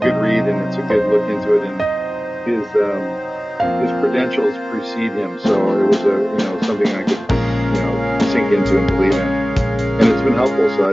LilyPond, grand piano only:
<<
  \new Staff \with { instrumentName = "Grand piano" } { \time 4/4 \key f \phrygian \tempo 4 = 66 ees''4 c''4 ees''2 | f''2 r2 | \key bes \minor <aes des' bes'>4 <aes des' bes'>4 <aes des' des''>4 <aes des' f'>4 | }
  \new Staff \with { instrumentName = "Grand piano" } { \clef bass \time 4/4 \key f \phrygian <c ges ees'>4. r2 r8 | <f bes c'>2 <f a c'>8 r4. | \key bes \minor <bes, f>4. r2 r8 | }
>>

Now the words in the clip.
good read and it's a good look into it. And his, um, his credentials precede him. So it was a, you know, something I could, you know, sink into and believe in. And it's been helpful. So I